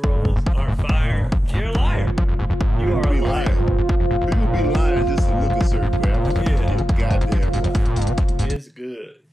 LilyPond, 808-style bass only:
\new Staff \with { instrumentName = "808-style bass" } { \clef bass \time 4/4 \key f \minor \tempo 4 = 140 r16 f,,16 f,,16 f,,16 r16 f,,16 f,,16 f,,16 r16 f,,16 f,,16 f,,16 r16 f,,16 f,,16 f,,16 | r16 f,,16 f,,16 f,,16 r16 f,,16 f,,16 f,,16 r16 f,,16 f,,16 f,,16 r16 f,,16 f,,16 f,,16 | r16 f,,16 f,,16 f,,16 r16 f,,16 f,,16 f,,16 r16 f,,16 f,,16 f,,16 r16 f,,16 f,,16 f,,16 | r16 f,,16 f,,16 f,,16 r16 f,,16 f,,16 f,,16 r16 f,,16 f,,16 f,,16 r16 f,,16 f,,16 f,,16 |
r16 f,,16 f,,16 f,,16 r16 f,,16 f,,16 f,,16 r16 f,,16 f,,16 f,,16 r16 f,,16 f,,16 f,,16 | }